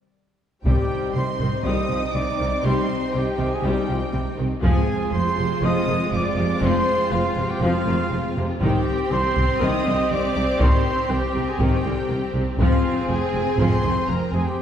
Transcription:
0.64 C2 C3 D#3 G3 C4 D#4 G4 G5, taiko
1.14 C2 C3 G3 C5 C6
1.40 C2 C3 D#3, taiko
1.64 C2 C3 D#3 G3 C4 D#5 D#6
1.89 C2 C3 F3
2.13 C2 C3 G3 D5 D6
2.40 C2 C3 D#3
2.62 C2 C3 D#3 G3 C4 C5 C6
3.13 C2 C3 G3 G4 G5
3.38 C2 C3 D#3
3.50 G#4 G#5
3.63 C2 C3 D#3 G3 C4 G4 G5
3.88 C2 C3 F3
4.13 C2 C3 G3
4.37 C2 C3 D#3
4.62 F1 F2 F3 G#3 C4 F4 G#4 G#5, taiko
5.13 F1 F2 F3 C5 C6
5.37 F1 F2 C3
5.61 F1 F2 F3 C4 D#5 D#6
5.87 F1 F2 D#3
6.11 F1 F2 F3 D5 D6
6.36 F1 F2 C3
6.61 F1 F2 F3 C4 C5 C6
7.11 F1 F2 F3 F4 F5
7.37 F1 F2 C3
7.49 G4 G5
7.61 F1 F2 F3 C4 F4 F5
7.86 F1 F2 D#3
8.11 F1 F2 F3
8.36 F1 F2 C3
8.61 C2 D#3 C4 G4 G5, taiko
9.10 C2 D#3 C5 C6
9.36 C2 C3, taiko
9.60 C2 D#3 C4 D#5 D#6
9.86 C2 D3
10.10 C2 D#3 D5 D6
10.36 C2 C3
10.60 C2 D#3 C4 C5 C6, taiko
11.09 C2 D#3 G4 G5
11.35 C2 C3
11.47 G#4 G#5
11.59 C2 D#3 C4 G4 G5, taiko
11.84 C2 D3
12.08 C2 D#3
12.34 C2 C3
12.58 F1 F2 F3 G#3 C4 F4 G#4 F5, taiko
13.08 F1 F2 F3 G#4 G#5
13.33 F1 F2 C3
13.57 F1 F2 F3 G#3 C4 C5 C6, taiko
13.83 F1 F2 D#3
14.07 F1 F2 F3 A#4 A#5
14.32 F1 F2 C3 G#4 G#5
14.45 G4 G5

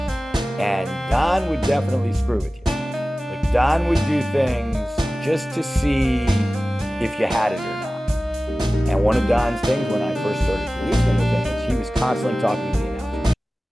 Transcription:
0.08 C4, kick, snare, closed hi-hat
0.34 C3 A#3, snare, closed hi-hat
0.60 closed hi-hat
0.85 C4, closed hi-hat
1.11 C2 D4, kick, closed hi-hat
1.37 D#4, closed hi-hat
1.63 G2 A#3, snare, closed hi-hat
1.89 closed hi-hat
2.14 C2, closed hi-hat
2.40 kick, closed hi-hat
2.66 C3 D4, snare, closed hi-hat
2.92 D#4, closed hi-hat
3.17 D4, closed hi-hat
3.43 C2 D4, kick, closed hi-hat
3.69 closed hi-hat
3.95 G2, snare, closed hi-hat
4.21 closed hi-hat
4.47 C2 A#3, closed hi-hat
4.73 D#4, kick, closed hi-hat
4.98 C3 D4, snare, closed hi-hat
5.24 closed hi-hat
5.50 C4, closed hi-hat
5.75 C2, kick, closed hi-hat
6.01 A#3, kick, closed hi-hat
6.27 G2, snare, closed hi-hat
6.53 C4, closed hi-hat
6.79 C2 D4, snare, closed hi-hat
7.05 closed hi-hat
7.30 C3 D#4, snare, closed hi-hat
7.56 F4, snare, closed hi-hat
7.82 D#4, closed hi-hat
8.08 C2 D#4, kick, closed hi-hat
8.34 closed hi-hat
8.47 G3 A#3 D#4
8.60 A#1, snare, closed hi-hat
8.72 G3 A#3 D#4
8.86 closed hi-hat
9.12 C2 C4, closed hi-hat
9.38 F4, kick, snare, closed hi-hat
9.63 C3 D#4, snare, closed hi-hat
9.76 G3 A#3 D#4
9.88 G3 A#3 D#4, closed hi-hat
10.15 D#3 G3 A#3 D4, closed hi-hat
10.41 C2, kick, closed hi-hat
10.66 C4, closed hi-hat
10.79 G3 A#3 D4
10.92 A#1, snare, closed hi-hat
11.06 G3 A#3 D4
11.18 D4, closed hi-hat
11.44 C2 D#4, closed hi-hat
11.70 A#3, kick, closed hi-hat
11.96 C3, snare, closed hi-hat
12.09 G3 A#3 D#4
12.21 G3 A#3 C4 D#4, closed hi-hat
12.47 G3 A#3 D4 D#4, snare, closed hi-hat
12.73 C2 A#3, kick, closed hi-hat
12.99 D4, closed hi-hat
13.12 G3 A#3 D#4
13.25 A#1 D#4, snare, closed hi-hat

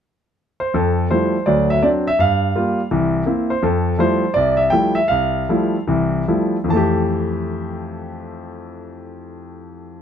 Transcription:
0.60 C5
0.74 F2 A4
1.10 F3 G3 A3 E4 C5
1.46 D2 F#3 D5
1.70 E5
1.82 F#3 C4 D4 D5
2.07 E5
2.19 G2 F5
2.55 G3 A#3 F4
2.91 C2 E3
3.26 A#3 C4 E4
3.50 C5
3.63 F2 A4
3.98 F3 G3 A3 E4 C5
4.34 C2 D5
4.57 E5
4.70 F3 G3 A3 E4 G5
4.95 E5
5.08 C2 F5
5.49 F3 G3 A3 E4
5.87 C2 E3
6.28 F3 G3 A3 E4
6.64 F2
6.68 E3 A5
6.73 A3 G4

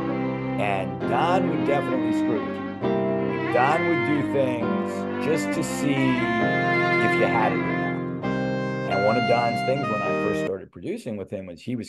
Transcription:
Already playing: C2 C3 E3 G3 C4 C#4 E4 G4
0.11 C4
1.00 F2 C3 F3 G#3 C4 F4 G#4
1.47 D#4
1.68 F4
1.91 G1 A#3 C#4 D#4 G4
2.37 C#4
2.81 G1 C3 G3 A#3 C4 E4 G4
3.29 E4
3.49 G4
3.71 G#1 G#3 C4 D#4 F4
4.17 D#4
4.60 G1 G3 B3 F4
4.64 G3
5.09 B3
5.32 D4
5.51 C2 G#3 C4 F4
5.96 C2 G3 C4 E4
6.18 F4
6.39 F2 C3 D#3 G#3 C4 D#4 F4
7.42 G4
7.51 F4
7.59 E4
7.69 F4
8.22 C2 C3 D#3 G3 C4 G4 C5
8.91 F5
9.75 F5
9.83 D#5
10.04 D#2 D#3 G3 A#3 D#4 G4

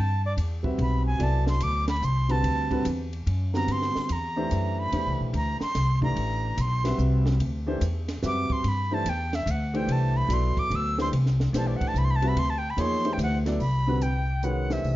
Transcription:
Already playing: G2
0.00 A5
0.25 D5
0.37 E2, hi-hat pedal, ride
0.63 G3 C4 F#4 B4 E5, kick
0.78 B1 B5, ride
1.06 G#5
1.18 C2 F#3 B3 E4 A4 D5, ride
1.23 A5
1.47 C6, snare
1.60 D2 D6, hi-hat pedal, ride
1.88 B5, snare, ride
2.02 C2 C6, hi-hat pedal
2.29 D3 G3 C4 F#4 B4 A5, ride
2.43 D2, ride
2.70 D3 G3 C4 F#4 B4, kick, ride
2.85 E2, hi-hat pedal, ride
3.13 ride
3.27 F#2, ride
3.54 D3 G3 B3 C4 F#4 A#5, snare
3.67 G2, ride
3.72 C6
3.82 snare
3.95 muted upright bass stroke, snare
4.09 E2 A#5, hi-hat pedal, ride
4.36 E3 A3 D4 G4 C5
4.51 F#2, hi-hat pedal, ride
4.79 B5
4.92 E2 E3 A3 D4 G4 C5, ride
5.06 C2
5.20 B1
5.33 D2 A#5, ride
5.61 C6, muted upright bass stroke, snare
5.75 C2, snare, hi-hat pedal, ride
6.01 E3 A3 D4 G4 D5 A#5, kick
6.15 A1, ride
6.57 B1 C6, hi-hat pedal, ride
6.84 G3 C4 F#4 B4 E5, snare, ride
6.98 C2, hi-hat pedal
7.26 snare
7.40 D2, ride
7.66 E3 A3 D4 G4 C5
7.81 E2, hi-hat pedal, ride
8.08 snare, ride
8.22 F#2 G3 C4 F#4 B4 E5, snare, hi-hat pedal
8.26 D6
8.50 C6, muted upright bass stroke, kick
8.64 G2, ride
8.68 B5
8.91 E3 A3 D4 G4 C5 A5
9.05 E2 G5, hi-hat pedal, ride
9.33 E5, snare, ride
9.46 D2, hi-hat pedal, ride
9.51 F#5
9.73 E3 A3 D4 G4 C5 G5, ride
9.87 C2, ride
9.92 A5
10.17 B5
10.29 B1 F#3 B3 E4 A4 D5, hi-hat pedal, ride
10.33 C6
10.57 D6, muted upright bass stroke, kick, ride
10.70 D2, ride
10.75 E6
10.98 E3 A3 D4 G4 C5 C6, snare
11.12 C2, ride
11.26 snare
11.40 snare
11.53 B1 E3 A3 D4 G4 C5, snare, hi-hat pedal, ride
11.57 A5
11.67 D5
11.76 F#5
11.81 muted upright bass stroke, kick, ride
11.88 A5
11.94 C2 B5, hi-hat pedal
12.04 C6
12.11 B5
12.16 A5
12.22 G3 C4 F#4 B4 E5, ride
12.28 B5
12.35 D2 C6, ride
12.50 A5
12.58 G5
12.70 B5
12.77 E2 F3 A#3 D#4 G#4 C#5 C6, hi-hat pedal, ride
13.04 E3 A3 D4 G4 C5, ride
13.13 G5
13.18 D2, hi-hat pedal, ride
13.23 F#5
13.46 F#3 B3 E4 A4 D5, snare, ride
13.59 C2 B5, open hi-hat
13.87 D3 G3 C4 F#4 B4
14.01 G5, closed hi-hat
14.43 D#3 G#3 C#4 F#4 B4 F#5, closed hi-hat
14.70 E3 A3 D4 G4 C5 E5, snare, open hi-hat
14.84 C2, open hi-hat

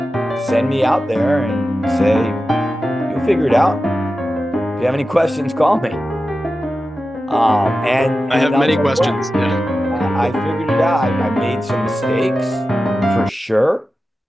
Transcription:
0.14 A#2 G4 D#5
0.30 D5
0.48 G#2 C4 D#5
0.82 D#4
1.15 G2 D4
1.49 C4
1.83 F2 C#4 F5
2.00 G2
2.15 G#2
2.49 A#2 D#4 G5
2.82 C3 F4 F5
3.00 D#4
3.16 F2 C#4
3.33 C4
3.50 G#2 C#4
3.67 D#4
3.84 G2 F4 D#5
4.18 F2 C#5
4.36 C5
4.53 G#2 D#4 G#4
5.22 C4
5.40 C#4
5.57 D#4
5.75 F4
5.92 D#2 G4 A#4
6.10 G#4
6.28 G4
6.45 F4
6.63 D#4
6.97 C#4
7.15 C4
7.32 D#4 G#4
7.48 G#2 G4
7.65 A#2 F4
7.82 G4
7.99 C3 C4 G#4
8.33 C#3 A#4
8.67 G2 A#3 C5
8.84 A#4
9.00 A#2 G#4
9.18 G4
9.34 G2 D#4 A#4
9.51 C5
9.67 F2 C#5
9.84 C5
10.00 G2 A#4
10.34 G#2 G#4
10.51 A#4
10.68 A#2 C#4 C#5
11.02 G2 C4
11.19 A#3
11.36 G#2 G#3 F5
11.69 A#2 D#5
11.86 C#5
12.02 C3 C5
12.20 C#5
12.36 D#5
12.52 F5
12.69 A#2 G3 D#5
12.85 G#2 D#5
13.02 G2 F5
13.19 G#2

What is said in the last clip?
send me out there and say, You'll figure it out. If you have any questions, call me. Um, and, I have many questions. What, yeah. I, I, figured it out. I, I made some mistakes for sure.